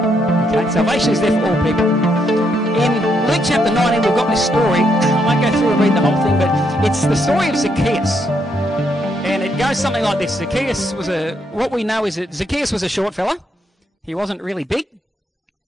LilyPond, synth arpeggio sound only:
\new Staff \with { instrumentName = "Synth arpeggio sound" } { \clef bass \time 4/4 \key g \dorian \tempo 4 = 120 a8 f8 a'8 a8 d8 a8 d8 a8 | f8 a'8 a8 d8 a8 d8 a8 f8 | a'8 a8 d8 a8 d8 d8 d'8 g8 | d8 g,8 d8 g,8 d8 g8 d'8 d8 |
g,8 d8 g,8 d8 g8 d'8 d8 g,8 | d8 g,8 d8 g8 d'8 d8 g,8 d8 | g,8 d8 g8 d'8 d8 bes,8 f8 g8 | }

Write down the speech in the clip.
Okay? Salvation is there for all people. In Luke chapter 19, we've got this story. I won't go through and read the whole thing, but it's the story of Zacchaeus. And it goes something like this. Zacchaeus was a, what we know is that Zacchaeus was a short fella. He wasn't really big.